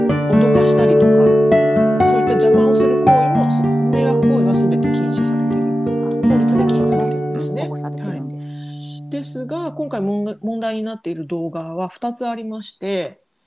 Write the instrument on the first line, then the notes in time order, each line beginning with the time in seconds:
nylon-string guitar
0.09 D3 D5
0.32 A3
0.55 F#4 D5
0.78 A4
1.02 A3
1.26 F#4
1.51 D4 E5
1.76 A3
2.00 F#4 F#5
2.27 A4
2.54 A3
2.80 F#4
3.07 D3 G5
3.35 A#3
3.64 G4
3.93 A#4
4.22 A#3
4.54 G4
4.84 D4
5.17 A#3
5.50 G4
5.86 A#4
6.23 A#3
6.30 D3
6.55 F#4 G4
6.67 A4
6.80 D5
6.92 F#5